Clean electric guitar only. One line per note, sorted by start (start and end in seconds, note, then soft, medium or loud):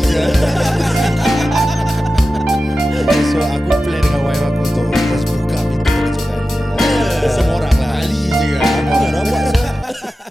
1.25 1.45 D3 medium
1.25 1.45 A3 medium
1.25 1.44 C4 medium
1.25 1.44 F4 medium
3.09 3.29 D3 medium
3.09 3.29 A3 medium
3.09 3.28 C4 medium
3.09 3.28 F4 medium
4.93 5.13 D3 medium
4.93 5.13 A3 medium
4.93 5.12 C4 medium
4.93 5.12 F4 medium
5.85 6.04 G3 medium
5.85 6.04 D4 medium
5.85 6.05 F4 medium
5.85 6.05 A#4 medium
6.78 6.97 G3 medium
6.78 6.97 D4 medium
6.78 6.97 F4 medium
6.78 6.97 A#4 medium
8.60 8.80 G3 medium
8.60 8.80 D4 medium
8.60 8.80 F4 medium
8.60 8.80 A#4 medium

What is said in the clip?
je. Aku so aku plan dengan wife aku untuk just buka pintu terkejut kali. Semua orang lah. Ali je kan. Aku yang rabak sah